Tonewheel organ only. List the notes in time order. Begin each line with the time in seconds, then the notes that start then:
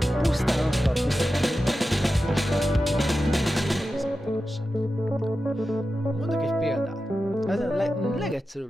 0.02 B3
0.15 D4
0.25 D4
0.48 B3
0.95 B3
1.19 B3
1.33 D4
1.44 B3
1.67 D4
1.80 B3
1.91 G3
2.28 B3
2.51 D4
2.99 C#4
3.33 F#3
3.56 G3
3.70 F#3
3.80 A3
3.93 C#4
4.03 C#4
4.27 A3
4.74 A3
4.98 A3
5.11 C#4
5.22 A3
5.45 C#4
5.58 A3
5.69 A3
6.05 C#4
6.29 E4
6.76 C#4
7.10 G3
7.34 A3
7.47 G3
7.57 B3
7.70 D4
7.80 D4
8.04 B3